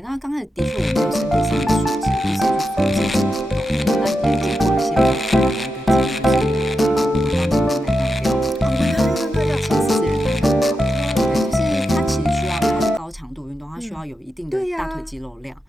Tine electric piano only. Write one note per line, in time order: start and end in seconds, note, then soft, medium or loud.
0.59 0.94 C5 medium
0.96 1.04 C5 medium
1.13 1.32 D5 medium
1.31 1.66 F5 medium
1.67 1.75 A5 medium
1.86 1.94 A5 medium
2.03 2.38 G5 medium
2.40 2.78 G5 medium
2.77 3.15 D5 medium
3.14 3.40 C5 medium
3.51 3.86 C5 medium
3.88 4.04 C5 medium
4.05 4.24 D5 medium
4.24 4.58 F5 medium
4.60 4.77 G5 medium
4.77 4.95 F5 medium
4.96 5.09 C5 medium
4.96 5.09 E5 medium
4.96 5.08 G5 medium
5.34 5.45 C5 medium
5.34 5.46 E5 medium
5.34 5.46 G5 medium
5.88 6.00 C5 medium
5.88 5.99 E5 medium
5.88 6.00 G5 medium
6.24 6.37 C5 medium
6.24 6.36 E5 medium
6.24 6.36 G5 medium
6.41 6.76 A4 medium
6.79 6.95 A4 medium
6.97 7.31 A4 medium
7.33 7.50 C5 medium
7.52 7.66 D5 medium
7.67 7.76 D5 medium
7.88 8.26 E5 medium
8.26 8.59 C5 medium
8.62 9.13 E5 medium
9.36 9.69 A4 medium
9.72 9.80 A4 medium
9.90 10.23 A4 medium
10.26 10.34 C5 medium
10.44 10.61 D5 medium
10.62 10.70 D5 medium
10.79 11.13 E5 medium
11.16 11.50 C5 medium
11.53 12.04 E5 medium
12.26 12.61 F5 medium
12.63 12.79 F5 medium
12.82 12.97 E5 medium